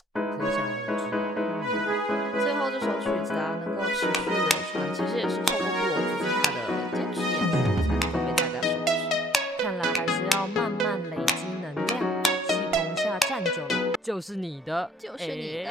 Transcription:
0.15 G#3 D#4 E4 B4
0.39 G#3 D#4 E4 B4 C#5
0.88 G#3 D#4 E4 B4
1.12 G#3 D#4 E4 B4
1.36 G#3 D#4 E4 B4
1.61 B4
1.73 G#3 D#4 E4 B4
1.85 G#4
2.09 G#3 C#4 E4 B4
2.33 G#3 C#4 E4 B4
2.81 G#3 C#4 E4 A#4
3.05 G#3 C#4 E4 C#5
3.30 G#3 C#4 E4 B4
3.66 G#3 C#4 E4 B4
3.78 B4
4.02 F#3 C#4 D#4 A#4
4.15 finger snap
4.27 F#3 C#4 D#4 A#4 D#5
4.51 finger snap
4.75 F#3 C#4 D#4 A#4
4.99 F#3 C#4 D#4 G#4
5.23 F#3 C#4 D#4 A#4
5.48 C#5, finger snap
5.59 F#3 C#4 D#4 F#4
5.72 A#4
5.96 F#3 B3 D#4 G#4
6.20 F#3 B3 D#4 G#4 B4
6.44 finger snap
6.68 F#3 B3 D#4 F#4
6.93 F#3 B3 D#4 G#4
7.17 F#3 B3 D#4 G#4 D#5
7.41 high tom
7.53 F#3 B3 D#4 G#4, mid tom
7.65 mid tom
7.77 floor tom
7.89 E3 B3 D#4 G#4
8.02 finger snap
8.13 E3 B3 D#4 F#4
8.38 B4, finger snap
8.62 E3 B3 D#4 G#4 D#5
8.87 E5
9.11 D#5
9.35 C#5, finger snap
9.59 B4
9.83 E3 B3 C#4 G#4 B4
9.95 finger snap
10.07 E3 B3 C#4 G#4
10.32 finger snap
10.56 E3 B3 C#4 G#4
10.80 B4
11.16 E3 B3 C#4 E4
11.28 finger snap
11.77 F#3 C#4 D#4 A#4
11.89 finger snap
12.01 F#3 C#4 D#4 F#4
12.25 C#5, finger snap
12.49 F#3 C#4 D#4 A#4 D#5
12.73 E5
12.97 D#5
13.22 C#5, finger snap
13.46 B4
13.70 F#3 B3 D#4 G#4 B4

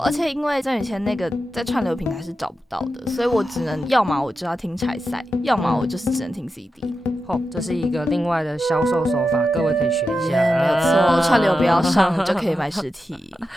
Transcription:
0.06 D4
0.81 B3
1.06 B3
1.32 B3
1.57 A3
1.68 B3
1.82 B3
2.06 E4
2.81 C4
3.07 C4
3.33 C4
3.56 B3
3.72 C4
3.83 C4
4.08 D4
4.82 B3
5.07 B3
5.33 B3
5.58 A3
5.70 B3
5.82 B3
6.07 C4
6.83 B3
7.06 B3
7.33 B3
7.57 A3
7.70 B3
7.83 B3
8.07 D4
8.57 B4
8.82 B3
9.05 B3 D5
9.32 B3
9.57 A3 E5
9.61 D5
9.70 B3
9.82 B3
10.07 E4 C5
10.32 E5
10.82 C4 D5
11.07 C4 C5
11.34 C4
11.60 B3
11.72 C4
11.83 C4

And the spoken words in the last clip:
而且因为郑宇谦那个在串流平台是找不到的，所以我只能要么我就要听彩赛，要么我嗯就是只能听 CD。哦，这是一个另外的销售手法，各位可以学一耶下。没有错，串流不要上就可以买实体。